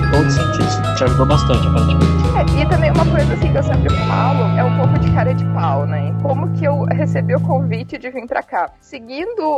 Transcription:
0.00 2.22 E3 medium
0.00 0.83 B3 medium
0.00 0.13 D#4 medium
0.00 1.29 G#4 medium
0.00 0.26 G#4 medium
0.00 0.08 G#6 medium
0.13 0.32 C#3 medium
0.13 1.51 D#4 medium
0.13 0.38 G#6 medium
0.13 kick loud
0.13 snare soft
0.13 closed hi-hat medium
0.26 0.37 B4 medium
0.37 0.93 G#1 medium
0.37 0.49 D#5 medium
0.37 0.82 D#6 medium
0.37 kick medium
0.37 closed hi-hat medium
0.49 0.60 C#5 medium
0.59 1.07 G#2 medium
0.59 0.84 F#5 medium
0.59 snare medium
0.59 closed hi-hat medium
0.83 1.55 B3 medium
0.83 0.95 E5 medium
0.83 1.07 E6 medium
0.83 closed hi-hat medium
0.96 1.07 C#5 medium
1.05 1.26 C#2 medium
1.05 1.50 C#3 medium
1.05 1.30 B4 medium
1.05 kick loud
1.05 closed hi-hat medium
1.09 1.19 D#6 medium
1.30 1.49 C#2 medium
1.30 1.51 G#4 medium
1.30 1.53 D#5 medium
1.30 1.76 C#6 medium
1.30 kick medium
1.30 closed hi-hat medium
1.52 2.24 E2 medium
1.52 2.23 C#3 medium
1.52 1.65 C#5 medium
1.52 kick loud
1.52 closed hi-hat medium
1.66 1.77 C#5 medium
1.76 3.64 G#4 medium
1.76 1.88 E5 medium
1.76 closed hi-hat medium
1.89 2.01 C#5 medium
2.01 2.24 G#4 medium
2.01 snare loud
2.01 closed hi-hat medium
2.23 2.43 C#2 medium
2.23 3.98 E3 medium
2.23 2.36 B4 medium
2.23 kick medium
2.23 snare soft
2.23 closed hi-hat medium
2.36 2.60 G#4 medium
2.47 2.67 C#2 medium
2.47 3.86 D#4 medium
2.47 kick loud
2.47 closed hi-hat medium
2.60 2.71 D#5 medium
2.71 3.28 C#2 medium
2.71 2.84 B4 medium
2.71 kick medium
2.71 closed hi-hat soft
2.84 3.07 C#5 medium
2.94 3.42 G#2 medium
2.94 snare medium
2.94 closed hi-hat medium
3.07 3.18 D#5 medium
3.18 3.86 B3 soft
3.18 3.30 B4 medium
3.18 snare soft
3.18 closed hi-hat medium
3.31 3.42 G#4 medium
3.41 3.51 C#2 medium
3.41 3.85 C#3 medium
3.41 3.66 D#5 medium
3.41 kick loud
3.41 high tom medium
3.58 mid tom medium
3.65 3.84 G#1 medium
3.65 3.86 G#4 medium
3.65 3.90 B4 medium
3.74 floor tom medium
3.89 7.70 A1 medium
3.89 7.74 A2 medium
3.89 4.01 A4 medium
3.89 7.70 E6 medium
3.89 kick medium
3.89 crash medium
3.94 7.72 C#5 medium
3.94 7.74 E5 medium
3.99 7.79 E3 medium
3.99 7.76 A5 medium
4.09 4.59 C#4 medium
4.19 4.65 E4 medium
4.29 4.71 F#4 soft
4.60 7.74 A4 medium
4.66 7.77 C#5 medium
4.71 7.80 F#5 medium
4.84 mid tom medium
4.96 floor tom medium
5.07 kick medium

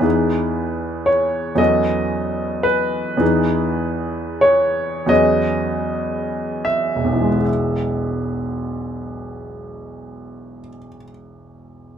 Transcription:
0.00 1.52 E2 soft
0.00 1.53 E3 soft
0.00 1.53 B3 soft
0.00 1.54 D#4 soft
0.00 1.54 G#4 soft
0.00 1.08 B4 soft
1.06 1.58 C#5 medium
1.55 3.14 E2 soft
1.55 3.15 F#3 soft
1.55 3.15 B3 soft
1.55 3.16 C#4 soft
1.55 3.16 A4 soft
1.55 2.63 D#5 medium
2.63 4.42 B4 medium
3.17 5.03 E2 soft
3.17 5.04 E3 soft
3.17 5.04 B3 soft
3.17 5.05 D#4 soft
3.17 5.05 G#4 soft
4.41 5.09 C#5 medium
5.06 7.41 E2 soft
5.06 7.41 F#3 soft
5.06 7.28 B3 soft
5.06 7.42 C#4 soft
5.06 7.37 G#4 soft
5.06 6.65 D#5 medium
6.65 7.44 E5 medium
6.95 10.60 E1 soft
7.04 10.69 B1 soft
7.13 10.77 E3 soft
7.22 10.86 G#3 soft
7.30 10.94 B3 soft
7.38 11.03 G#4 soft
7.46 11.10 E5 soft

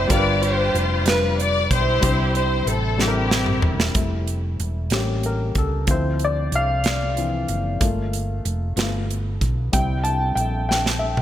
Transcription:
0.00 0.11 C3 medium
0.00 0.07 G3 medium
0.00 0.12 C4 medium
0.00 0.12 E4 medium
0.00 0.10 C5 medium
0.00 0.12 C5 medium
0.00 0.13 C5 medium
0.00 0.12 D5 medium
0.07 0.70 G1 loud
0.07 1.02 G2 medium
0.07 0.68 G3 medium
0.07 0.68 D4 medium
0.07 0.69 F4 medium
0.07 0.42 F4 medium
0.07 1.02 G4 medium
0.07 0.17 A#4 medium
0.07 0.40 D5 medium
0.07 kick loud
0.07 closed hi-hat medium
0.11 0.45 D5 medium
0.17 0.72 B4 medium
0.42 1.35 F4 medium
0.42 1.06 C5 medium
0.42 0.80 C5 medium
0.42 closed hi-hat soft
0.74 1.67 F1 medium
0.74 closed hi-hat soft
1.06 1.65 G3 medium
1.06 1.65 D4 medium
1.06 1.66 F4 medium
1.06 1.39 B4 medium
1.06 1.66 B4 medium
1.06 1.43 B4 medium
1.06 snare medium
1.06 closed hi-hat medium
1.38 1.68 D5 medium
1.38 1.65 D5 medium
1.38 closed hi-hat medium
1.66 1.75 D5 medium
1.71 2.00 B1 medium
1.71 2.64 E4 medium
1.71 2.64 G4 medium
1.71 2.35 C5 medium
1.71 2.36 C5 medium
1.71 kick medium
1.71 closed hi-hat soft
2.01 2.63 C2 loud
2.01 2.95 C3 medium
2.01 2.61 G3 medium
2.01 2.61 C4 medium
2.01 2.10 D4 medium
2.01 2.62 C5 medium
2.01 kick loud
2.01 closed hi-hat medium
2.10 2.65 E4 medium
2.35 2.65 C5 medium
2.35 2.69 C5 medium
2.35 closed hi-hat soft
2.66 3.59 A1 medium
2.66 3.03 A4 medium
2.66 3.00 A4 medium
2.66 closed hi-hat soft
2.98 3.57 G3 medium
2.98 3.58 C4 medium
2.98 3.59 E4 medium
2.98 3.73 G4 medium
2.98 3.06 A4 medium
2.98 snare medium
3.02 3.93 C4 medium
3.02 3.93 E4 medium
3.08 3.62 A#4 medium
3.31 snare medium
3.46 mid tom medium
3.62 3.93 E1 medium
3.62 floor tom medium
3.80 snare medium
3.94 4.55 F1 medium
3.94 4.87 G3 soft
3.94 4.87 A3 soft
3.94 4.88 E4 soft
3.94 kick medium
3.94 closed hi-hat medium
4.27 closed hi-hat soft
4.60 4.89 E1 medium
4.60 closed hi-hat soft
4.90 5.52 A1 medium
4.90 5.34 G3 soft
4.90 5.35 A#3 soft
4.90 5.35 C#4 medium
4.90 5.22 G4 medium
4.90 snare medium
4.90 closed hi-hat medium
5.23 5.33 A#4 medium
5.23 closed hi-hat soft
5.55 5.85 C#2 medium
5.55 5.90 A4 medium
5.55 kick medium
5.55 closed hi-hat soft
5.87 6.48 D2 medium
5.87 6.30 F3 medium
5.87 6.31 C4 soft
5.87 6.31 E4 medium
5.87 6.23 C5 medium
5.87 kick medium
5.87 closed hi-hat medium
6.19 closed hi-hat soft
6.25 6.53 D5 medium
6.52 7.45 C2 medium
6.52 8.11 F5 loud
6.52 closed hi-hat soft
6.84 snare medium
6.84 closed hi-hat medium
7.16 7.46 E3 soft
7.16 7.46 F3 soft
7.16 7.46 C4 soft
7.16 closed hi-hat soft
7.48 7.79 F#1 medium
7.48 closed hi-hat soft
7.80 8.41 G1 medium
7.80 8.73 A3 medium
7.80 8.73 A#3 soft
7.80 8.74 F4 medium
7.80 kick medium
7.80 closed hi-hat medium
8.13 closed hi-hat soft
8.45 8.75 F1 medium
8.45 closed hi-hat soft
8.76 9.37 G1 medium
8.76 9.69 A3 soft
8.76 9.70 B3 soft
8.76 9.70 F4 medium
8.76 snare medium
8.76 closed hi-hat medium
9.10 closed hi-hat soft
9.41 9.71 B1 medium
9.41 kick medium
9.41 closed hi-hat soft
9.72 10.34 C2 loud
9.72 10.16 G3 medium
9.72 10.16 C4 soft
9.72 10.16 E4 medium
9.72 10.03 G5 medium
9.72 kick loud
9.72 closed hi-hat medium
10.03 10.38 A5 medium
10.03 closed hi-hat soft
10.35 11.21 A#1 medium
10.35 10.67 G5 medium
10.35 closed hi-hat soft
10.69 11.03 G5 medium
10.69 snare soft
10.86 snare soft
10.99 11.21 E5 medium
11.17 mid tom medium

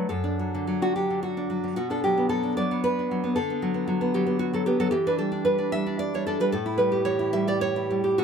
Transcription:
0.09 1.72 F#2 medium
0.09 0.78 A4 medium
0.24 0.81 D4 soft
0.39 0.66 F#3 soft
0.55 1.09 D3 soft
0.67 0.95 F#3 soft
0.82 1.36 D4 soft
0.82 0.95 F#4 medium
0.96 1.49 F#3 soft
0.96 1.21 G4 medium
1.10 1.62 D3 soft
1.23 1.74 F#4 medium
1.37 1.77 D4 soft
1.50 1.76 F#3 soft
1.64 1.77 D3 soft
1.76 2.58 B2 medium
1.76 1.90 F#4 medium
1.90 2.42 D4 soft
1.90 2.03 A4 medium
2.04 2.28 F#3 soft
2.04 2.29 G4 medium
2.18 2.70 B3 soft
2.29 2.57 F#3 soft
2.29 2.55 A4 medium
2.43 2.98 D4 soft
2.57 3.10 F#3 soft
2.57 2.83 D5 medium
2.71 3.22 B3 soft
2.84 3.34 B4 medium
2.99 3.37 D4 soft
3.11 3.36 F#3 soft
3.24 3.36 B3 soft
3.36 4.89 D3 medium
3.36 4.11 A4 medium
3.50 3.73 B3 soft
3.62 3.86 F#3 soft
3.74 4.00 B3 soft
3.87 4.14 F#3 soft
4.01 4.25 B3 soft
4.14 4.52 F#3 medium
4.14 4.39 G4 medium
4.27 4.65 B3 soft
4.39 4.53 F#4 medium
4.53 4.79 F#3 soft
4.53 4.66 A4 medium
4.66 4.93 B3 soft
4.66 4.79 G4 medium
4.80 4.92 F#3 medium
4.80 4.90 A4 medium
4.91 6.48 E3 medium
4.91 5.05 G4 medium
5.07 5.31 D4 soft
5.07 5.18 B4 medium
5.18 5.45 G3 soft
5.18 5.44 A4 medium
5.32 5.57 D4 soft
5.45 5.72 G3 soft
5.45 5.71 B4 medium
5.58 5.85 D4 medium
5.72 6.13 G3 medium
5.72 5.98 E5 medium
5.87 6.26 D4 medium
5.99 6.13 D5 medium
6.14 6.39 G3 medium
6.14 6.26 C#5 medium
6.27 6.53 D4 medium
6.27 6.39 A4 medium
6.40 6.53 G3 medium
6.40 6.52 B4 medium
6.52 8.15 A2 medium
6.52 6.77 A4 medium
6.66 7.18 E4 soft
6.78 7.32 G3 medium
6.78 7.04 B4 medium
6.92 7.46 G4 medium
7.05 7.91 E3 medium
7.05 7.32 C#5 medium
7.19 7.75 E4 medium
7.33 7.89 G3 medium
7.33 7.48 E5 medium
7.47 8.03 G4 medium
7.47 7.61 D5 medium
7.61 8.16 C#5 medium
7.76 8.18 E4 soft
7.91 8.18 G3 medium
8.04 8.18 G4 medium
8.18 8.24 B2 medium
8.18 8.24 F#4 medium

